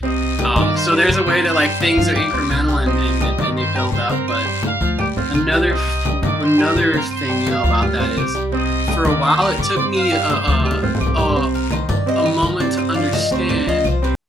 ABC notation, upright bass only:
X:1
M:4/4
L:1/8
Q:1/4=170
K:Cm
V:1 name="Upright bass" clef=bass
C,,3 G,,3 G,,2- | G,,3 G,,2 D,, C,,2- | C,,3 G,,3 G,,2- | G,,3 D,,2 D,, C,,2- |
C,,3 G,,3 G,,2- | G,,3 D,,3 C,,2- | C,,3 E,,3 G,,2- | G,,3 D,,3 C,,2- |
C,,3 G,,3 G,,2- | G,,3 D,,2 D,, C,,2 |]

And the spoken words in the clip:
Um, so there's a way that like things are incremental and, and, and, and they build up. But another another thing you know about that is for a while it took me a, a, a, a moment to understand